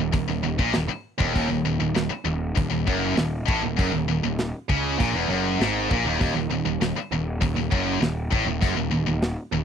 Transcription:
Already playing: picked electric bass D#1, distorted electric guitar D#2
0.13 picked electric bass D#1, distorted electric guitar D#2, kick, open hi-hat
0.28 picked electric bass D#1, distorted electric guitar D#2
0.43 picked electric bass D#1, distorted electric guitar D#2
0.59 picked electric bass A#1, distorted electric guitar A#2, kick
0.73 picked electric bass D#1, distorted electric guitar D#2, snare, open hi-hat
0.89 muted distorted electric guitar stroke, muted picked electric bass stroke
1.19 picked electric bass D#1, distorted electric guitar D#2, kick
1.34 picked electric bass D#1, distorted electric guitar D#2, kick, open hi-hat
1.49 picked electric bass D#1, distorted electric guitar D#2
1.65 picked electric bass D#1, distorted electric guitar D#2
1.80 picked electric bass D#1, distorted electric guitar D#2
1.95 picked electric bass D#1, distorted electric guitar D#2, snare, open hi-hat
2.10 muted distorted electric guitar stroke, muted picked electric bass stroke
2.25 picked electric bass D#1, distorted electric guitar D#2
2.56 picked electric bass D#1, distorted electric guitar D#2, kick, open hi-hat
2.70 picked electric bass D#1, distorted electric guitar D#2
2.87 picked electric bass F#1, distorted electric guitar F#2, kick
3.16 picked electric bass D#1, distorted electric guitar D#2, snare, open hi-hat
3.46 picked electric bass A1, distorted electric guitar A2, kick
3.62 picked electric bass D#1, distorted electric guitar D#2
3.77 picked electric bass F#1, distorted electric guitar F#2, kick, open hi-hat
3.92 picked electric bass D#1, distorted electric guitar D#2
4.08 picked electric bass D#1, distorted electric guitar D#2
4.23 picked electric bass D#1, distorted electric guitar D#2
4.39 snare, open hi-hat
4.69 picked electric bass C#2, distorted electric guitar C#3, kick
4.99 picked electric bass A#1, distorted electric guitar A#2, kick, open hi-hat
5.14 picked electric bass E1, distorted electric guitar E2
5.28 picked electric bass F#1, distorted electric guitar F#2
5.60 picked electric bass G#1, distorted electric guitar G#2, snare, open hi-hat
5.91 picked electric bass A#1, distorted electric guitar A#2, kick
6.05 picked electric bass D#1, distorted electric guitar D#2
6.20 picked electric bass D#1, distorted electric guitar D#2, kick, open hi-hat
6.34 picked electric bass D#1, distorted electric guitar D#2
6.50 picked electric bass D#1, distorted electric guitar D#2
6.65 picked electric bass D#1, distorted electric guitar D#2
6.80 picked electric bass D#1, distorted electric guitar D#2, snare, open hi-hat
6.96 muted picked electric bass stroke, muted distorted electric guitar stroke
7.11 picked electric bass D#1, distorted electric guitar D#2
7.41 picked electric bass D#1, distorted electric guitar D#2, kick, open hi-hat
7.56 picked electric bass D#1, distorted electric guitar D#2
7.71 picked electric bass F#1, distorted electric guitar F#2, kick
8.01 picked electric bass D#1, distorted electric guitar D#2, snare, open hi-hat
8.31 picked electric bass A1, distorted electric guitar A2, kick
8.46 picked electric bass D#1, distorted electric guitar D#2
8.62 picked electric bass F#1, distorted electric guitar F#2, kick, open hi-hat
8.77 picked electric bass D#1, distorted electric guitar D#2
8.91 picked electric bass D#1, distorted electric guitar D#2
9.06 picked electric bass D#1, distorted electric guitar D#2
9.22 snare, open hi-hat
9.52 picked electric bass D#1, distorted electric guitar D#2

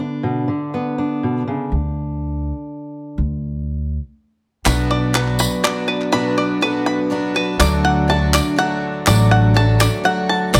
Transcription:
Already playing: steel-string acoustic guitar D3 B3
0.00 steel-string acoustic guitar D4
0.23 steel-string acoustic guitar B2
0.48 steel-string acoustic guitar D3
0.74 steel-string acoustic guitar B3
0.98 steel-string acoustic guitar D4
1.23 steel-string acoustic guitar B2
1.48 steel-string acoustic guitar C#3
1.72 upright bass D2
3.18 upright bass D2
4.64 upright bass B1, upright piano B1 B2 B3 D4 F#4 D5, twelve-string acoustic guitar B2 F#3 B3 D4 F#4, tonewheel organ F#3 B3 D4, five-string banjo B5, clap, tambourine
4.91 five-string banjo D5
5.13 twelve-string acoustic guitar F#3 B3 D4 F#4, upright piano B3 D4 F#4 D5, five-string banjo B4, clap
5.28 clap
5.39 five-string banjo B5, tambourine
5.63 twelve-string acoustic guitar F#3 B3 D4 F#4, upright piano B3 D4 F#4 D5, five-string banjo D5, clap
5.88 five-string banjo B4
6.01 clap
6.12 upright piano B1 B2 B3 D4 F#4 D5, twelve-string acoustic guitar B2 F#3 B3 D4 F#4, five-string banjo B5
6.38 five-string banjo D5
6.61 twelve-string acoustic guitar F#3 B3 D4 F#4, upright piano B3 D4 F#4 A4, five-string banjo B4
6.86 five-string banjo B5
7.10 twelve-string acoustic guitar F#3 B3 D4 F#4, upright piano B3 D4 F#4 D5
7.34 twelve-string acoustic guitar B3 D4 F#4, five-string banjo B4
7.59 upright bass D2, upright piano D2 D3 F#3 A3 D4 A4 D5, twelve-string acoustic guitar D3 F#3 A3 D4 F#4, five-string banjo D5, clap, tambourine
7.85 five-string banjo F#5
8.08 twelve-string acoustic guitar F#3 A3 D4 F#4, upright piano F#3 A3 D4 A4 D5, five-string banjo A5
8.34 five-string banjo D5, clap, tambourine
8.56 twelve-string acoustic guitar F#3 A3 D4 F#4, upright piano F#3 A3 D4 A4 D5, five-string banjo F#5
9.07 upright bass A1, upright piano D2 D3 F#3 A3 D4 A4 D5, twelve-string acoustic guitar D3 F#3 A3 D4 F#4, five-string banjo D5, clap, tambourine
9.31 five-string banjo F#5, upright piano A5
9.54 twelve-string acoustic guitar F#3 A3 D4 F#4, upright piano F#3 A3 D4 A4 D5, five-string banjo A5
9.79 twelve-string acoustic guitar A3 D4 F#4, five-string banjo D5, clap, tambourine
10.04 twelve-string acoustic guitar F#3 A3 D4 F#4, upright piano F#3 A3 D4 A4 D5 F#5, five-string banjo F#5
10.29 upright piano D5, five-string banjo A5
10.53 upright piano B1 B2 F#3 B3 D4 B4 D5, upright bass B1, twelve-string acoustic guitar B2 F#3 B3 D4 F#4, five-string banjo D5, clap, tambourine

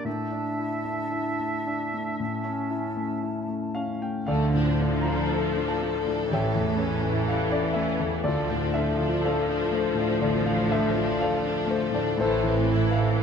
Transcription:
0.05 grand piano A2, clarinet D4, oboe E5, flute A5
0.32 grand piano D4
0.60 grand piano E4
0.85 grand piano A3
1.12 grand piano E4
1.40 grand piano A3
1.67 grand piano D4
1.93 grand piano A3
2.20 grand piano A2, clarinet C#4, flute A5
2.45 grand piano C#4
2.70 grand piano E4
2.97 grand piano A3
3.23 grand piano E4
3.48 grand piano A3
3.75 grand piano C#4 F5
4.02 grand piano A3 G5
4.27 double bass section D2, grand piano D2 A4 D5 F5, cello section D3, french horn section F3 A4, viola section F3, violin section A3 A4
4.55 grand piano A2, violin section D4
4.81 violin section A3, grand piano D4
5.01 grand piano A#5
5.08 violin section D4, grand piano F4
5.33 violin section A3, grand piano A4
5.56 grand piano D4, violin section D4
5.68 grand piano A5
5.81 violin section A3, grand piano A3
6.04 grand piano A2, violin section D4
6.28 double bass section A1, grand piano A1, cello section A2, viola section E3, french horn section E3, violin section G3
6.33 grand piano C#5 E5 G5
6.55 grand piano E2, violin section A3
6.77 grand piano C#4, violin section C#4
7.02 violin section A3, grand piano E4
7.26 violin section G3, grand piano A4 F5
7.50 violin section A3, grand piano C#4 D5
7.74 grand piano A3 E5, violin section C#4
8.00 grand piano E2, violin section A3
8.24 grand piano D2 F4 A4 D5, double bass section D2, cello section D3, viola section F3, french horn section F3 A4, violin section A3 A4
8.50 grand piano A2, violin section D4
8.74 violin section A3, grand piano D4 E5
8.97 grand piano F4
9.01 violin section D4
9.21 grand piano A4 D5 F5
9.26 violin section A3, grand piano A4
9.47 grand piano D4, violin section D4
9.71 grand piano A3 C5, violin section A3
9.94 grand piano A2, violin section D4
10.20 double bass section A1, grand piano D2 F4 A4 D5, cello section A2, violin section A3
10.43 grand piano A3 F5
10.48 violin section D4
10.68 grand piano D4 E5
10.74 violin section A3
10.94 violin section D4, grand piano F4
11.18 violin section A3, grand piano A4 D5 F5
11.42 grand piano D4, violin section D4
11.67 grand piano A3 C5, violin section A3
11.91 grand piano A2 D5, violin section D4
12.17 double bass section A1, grand piano A2 E4 A4 C5, cello section A2, french horn section E3, viola section E3, violin section A3
12.43 grand piano E3
12.48 violin section C4
12.71 grand piano E4, violin section E4
12.91 grand piano F5
12.98 violin section C4, grand piano A4

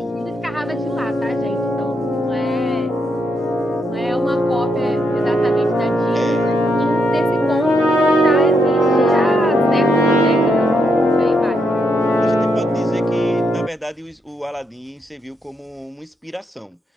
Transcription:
Already playing: tuba A#1, trombone C#3, trombone section A#3, french horn section F4
0.45 trombone section C#4
1.92 trombone section C4, cornet F4
2.89 trombone C#3, trombone section A#3, cornet C#4, french horn section F4
3.36 cornet D#4
3.82 tuba A#1, trombone C#3, trombone section F3, cornet C#4, french horn section F4
4.76 trombone section G#3, cornet F4
5.24 cornet F#4
5.70 trombone C#3, trombone section A#3, cornet F4, french horn section F4
6.68 cornet A#4
7.39 trombone section C#4
7.62 tuba F#1, trombone A#2, trombone section D#4, french horn section F#4
8.32 trombone section C#4
8.56 trombone section C4, cornet G#4
9.03 trombone section A#3
9.26 trombone section G#3
9.50 tuba G1, trombone C3, trombone section A#3, french horn section E4, cornet G4
10.00 trombone C3, cornet E4
10.47 tuba F1, trombone D#3, trombone section A3, cornet F4, french horn section F4
10.73 trombone section A#3
11.00 trombone section C4
11.26 trombone section A#3
11.52 tuba A#1, trombone C#3, trombone section A3, cornet C#4, french horn section F4
12.61 trombone C#3, trombone section A#3, cornet C#4, french horn section F4
13.15 cornet F4

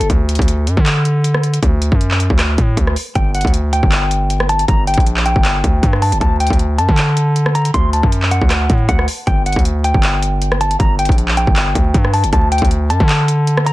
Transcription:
0.01 808-style bass F#1, closed hi-hat
0.10 808-style bass D2, kick, closed hi-hat
0.29 closed hi-hat
0.35 808-style bass D2, kick, closed hi-hat
0.42 closed hi-hat
0.48 closed hi-hat
0.67 808-style bass F#2, closed hi-hat
0.77 808-style bass D3, kick
0.86 clap, closed hi-hat
1.05 closed hi-hat
1.24 closed hi-hat
1.35 cross-stick
1.43 closed hi-hat
1.54 closed hi-hat
1.63 808-style bass D2, kick, closed hi-hat
1.82 closed hi-hat
1.92 808-style bass F#2, kick
2.01 closed hi-hat
2.11 clap
2.20 closed hi-hat
2.30 808-style bass D2, kick
2.39 cross-stick, clap, closed hi-hat
2.58 808-style bass A2, kick, closed hi-hat
2.77 808-style bass D2, kick, closed hi-hat
2.87 cross-stick
2.96 open hi-hat
3.15 808-style bass G1, clean electric guitar G5, kick, closed hi-hat
3.35 clean electric guitar F#5, closed hi-hat
3.41 808-style bass D2, kick, closed hi-hat
3.47 closed hi-hat
3.54 closed hi-hat
3.73 clean electric guitar G5, closed hi-hat
3.83 808-style bass G1, kick
3.92 clap, closed hi-hat
4.11 closed hi-hat
4.30 closed hi-hat
4.40 cross-stick
4.49 clean electric guitar A5, closed hi-hat
4.59 closed hi-hat
4.68 808-style bass G1, clean electric guitar A#5, kick, closed hi-hat
4.87 clean electric guitar G5, closed hi-hat
4.94 808-style bass A#1, kick, closed hi-hat
5.00 closed hi-hat
5.07 closed hi-hat
5.17 clap
5.26 clean electric guitar G5, closed hi-hat
5.36 808-style bass G1, kick
5.45 clap, closed hi-hat
5.64 808-style bass D2, kick, closed hi-hat
5.83 808-style bass G2, kick, closed hi-hat
5.93 cross-stick
6.02 clean electric guitar A5, closed hi-hat, open hi-hat
6.12 808-style bass F#1, closed hi-hat
6.21 808-style bass D2, clean electric guitar A5, kick, closed hi-hat
6.40 clean electric guitar G5, closed hi-hat
6.47 808-style bass D2, kick, closed hi-hat
6.53 closed hi-hat
6.59 closed hi-hat
6.78 808-style bass F#2, clean electric guitar A5, closed hi-hat
6.89 808-style bass D3, kick
6.98 clap, closed hi-hat
7.17 closed hi-hat
7.36 closed hi-hat
7.46 cross-stick
7.55 clean electric guitar A#5, closed hi-hat
7.65 closed hi-hat
7.74 808-style bass D2, clean electric guitar C6, kick, closed hi-hat
7.93 clean electric guitar A5, closed hi-hat
8.03 808-style bass F#2, kick
8.12 closed hi-hat
8.22 clap
8.31 clean electric guitar F#5, closed hi-hat
8.42 808-style bass D2, kick
8.50 cross-stick, clap, closed hi-hat
8.70 808-style bass A2, kick, closed hi-hat
8.89 808-style bass D2, clean electric guitar F#5, kick, closed hi-hat
8.99 cross-stick
9.08 open hi-hat
9.27 808-style bass G1, clean electric guitar G5, kick, closed hi-hat
9.46 clean electric guitar F#5, closed hi-hat
9.52 808-style bass D2, kick, closed hi-hat
9.59 closed hi-hat
9.65 closed hi-hat
9.84 clean electric guitar G5, closed hi-hat
9.94 808-style bass G1, kick
10.03 clap, closed hi-hat
10.23 closed hi-hat
10.42 closed hi-hat
10.52 cross-stick
10.61 clean electric guitar A5, closed hi-hat
10.71 closed hi-hat
10.80 808-style bass G1, clean electric guitar A#5, kick, closed hi-hat
10.99 clean electric guitar G5, closed hi-hat
11.05 808-style bass A#1, kick, closed hi-hat
11.12 closed hi-hat
11.18 closed hi-hat
11.28 clap
11.37 clean electric guitar G5, closed hi-hat
11.47 808-style bass G1, kick
11.56 clap, closed hi-hat
11.75 808-style bass D2, kick, closed hi-hat
11.94 808-style bass G2, kick, closed hi-hat
12.05 cross-stick
12.14 clean electric guitar A5, closed hi-hat, open hi-hat
12.24 808-style bass F#1, closed hi-hat
12.33 808-style bass D2, clean electric guitar A5, kick, closed hi-hat
12.52 clean electric guitar G5, closed hi-hat
12.58 808-style bass D2, kick, closed hi-hat
12.65 closed hi-hat
12.71 closed hi-hat
12.90 808-style bass F#2, clean electric guitar A5, closed hi-hat
13.00 808-style bass D3, kick
13.09 clap, closed hi-hat
13.28 closed hi-hat
13.47 closed hi-hat
13.57 cross-stick
13.66 clean electric guitar A#5, closed hi-hat

